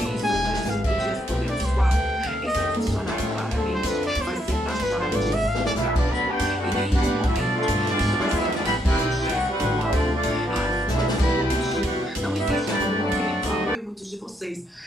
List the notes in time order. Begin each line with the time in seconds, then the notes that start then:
Already playing: F3 B3 D4 A4
0.01 A1 B2 A3 D4 F4, kick
0.06 B4
0.19 G#3 B3 D4 E4 G#4, ride
0.23 G#5
0.32 E1 E3 D4 G#4 B4, snare
0.43 snare
0.53 snare
0.63 G#1 E3 D4 G#4 B4, snare, hi-hat pedal
0.70 F5
0.84 E5, kick, crash
0.96 A1 A3 B3 C4 G4 B4, kick
1.16 muted upright bass stroke
1.28 B1 A3 C4 G4 B4, kick, hi-hat pedal, ride
1.48 D5, ride
1.60 C2 A3 C4 G4, kick, ride
1.64 B4 C5
1.80 G5, kick
1.91 D2 A3 C4 G4 B4, kick, hi-hat pedal, ride
2.23 D#2 D#3 C#4 G4 A4, kick, ride
2.27 F5
2.46 D#5
2.54 F2 D#3 A3 C#4 G4 A4, kick, hi-hat pedal, ride
2.74 G3 A#3 C#4 D#4 A4, ride
2.87 G2 D#3 C#4 G4 A4, kick, ride
2.98 D#2
3.06 C#2 D#3 A3 C#4 F4, snare
3.18 A2 D#3 C#4 G4 A4, kick, hi-hat pedal, ride
3.38 ride
3.51 D2 D3 A3 C4 F4 A4, kick, ride
3.56 A4
3.74 C5
3.83 F2 D3 F3 C4 D4 E4 F4 A4, kick, hi-hat pedal, ride
3.88 B4
4.03 D5, ride
4.15 E2 D3 C4 F4, kick, ride
4.19 A4 C5
4.39 E4
4.48 D2 D3 C4 F4 A4, kick, hi-hat pedal, ride
4.68 C5, snare, ride
4.79 G1 G3 D4 F4 B4, kick, ride
4.99 D3 G3 B3 F4 C5
5.11 G#1 G3 B3 D4 F4 A4 B4, kick, hi-hat pedal, ride
5.15 D5
5.32 E5, ride
5.42 A1 G3 D4 F4 B4
5.48 F5
5.54 snare
5.65 D5, snare
5.75 B1 G3 C4 D4 E4 F4 A4 B4 E5, snare, hi-hat pedal
5.96 F3 B3 D4 F4 G4 D5, kick, crash
6.07 D2 G2 D3 F#3 B3 D4 F#5
6.11 G4 D5 B5
6.27 B3 D4 F#4 G4 B4 G5
6.39 F#2 G2 F#3 B3 D4, kick, hi-hat pedal, ride
6.56 D3 G3 B3 D4 F#4 G4 F#5
6.62 D4 F#4 B4 G5
6.72 G2 F#3 B3 D4 F#4 G4 B4 F#5, kick, ride
6.76 D4
6.92 B3 D4 G4 B4 F#5, kick, crash
7.03 G2 A2 F#3, hi-hat pedal
7.07 B3 D4
7.24 C4 E4 F#4 A4 E5, kick, ride
7.35 B2 F3 A3 B3 D4 F4 A4 D5, ride
7.54 D3 A3 B3 D4 F4 D5
7.58 F3 A4
7.68 G2 B2 F3 A3 D4, kick, hi-hat pedal, ride
7.87 G#3 B3 D4 F4 G#4 D5, snare, ride
7.99 G#2 E3 G#3 D4 F4, kick, ride
8.18 E3 G#3 D4 F4, muted upright bass stroke, snare
8.31 E2 E3 G#3 B3 D4 E4 F4 G#4, kick, hi-hat pedal, ride
8.35 D4 B4 E5
8.43 snare
8.52 G#3 B3 D4 F4 G#4 D5, snare, ride
8.63 A1 A2 E3 G3 B3 C4 G4 C5 E5 B5, kick, ride
8.67 D4
8.75 G1
8.85 E1 C4 E4 G4 B4 C5 G5, kick, crash
8.95 B1 A2 G3 C4 D4, hi-hat pedal
9.17 C4 E4 G4 B4 C5 G5
9.29 C2 A2 G3 C4 D4 F#4 G4 B4 F#5, kick, ride
9.48 G3 C4 F#4 B4, muted upright bass stroke
9.52 E4 C5 F#5
9.59 A1 A2 G3 C4 D4 B4, kick, hi-hat pedal, ride
9.81 G3 C4 E4 G4 B4 E5, ride
9.89 D2 D3 F3 A3 D4 F4 C5, kick, ride
9.94 A3 C4 D4 F4 A4 D5
10.13 F3 A3 C4 D4 F4 A4 D5
10.22 A1 D3 A3 D4 F4 D5, kick, hi-hat pedal, ride
10.27 C4 F4
10.45 F3 B3 D4 F4 G4 D5
10.56 G1 G2 F3 B3, kick, ride
10.60 D4
10.88 B1 G2 F3 B3 C4 D4 E4 F4 A4 E5, snare, hi-hat pedal
10.98 snare
11.08 F3 B3 D4 F4 G4 D5, snare
11.17 C2 C3 E3 G3 B3 E4 G4 E5 B5, kick, crash
11.21 G3 B3 E4 C5
11.40 B2 E4 G4 B4 C5 G5
11.50 D2 C3 G3 B3 E4, kick, hi-hat pedal, ride
11.71 B3 E4 G4 B4 C5 G5, ride
11.82 E2 C3 G3 B3 E4 F#4 B4, kick, ride
11.87 D4 G4 F#5
12.15 G2 C3 G3 B3 E4, kick, hi-hat pedal, ride
12.35 G3 B3 C4 E4 B4, ride
12.39 G4 E5
12.47 A2 A3 C4 D4 G4 B4, kick, ride
12.52 B3 E4 G4 D5
12.67 E3 G3 D4, snare, ride
12.73 C4 G4 B4 D5
12.79 G2 A3 C4 G4 B4, hi-hat pedal
12.99 F#3 A3 D4
13.03 C4 F#4 A4 D5
13.10 F#2 D3 F#3 C4 D#4, kick, ride
13.43 D2 D3 F#3 A3 C4 D#4 F#4 A4 D#5, kick, hi-hat pedal, ride
13.65 D#3 B3 D4 F#4 G4 D5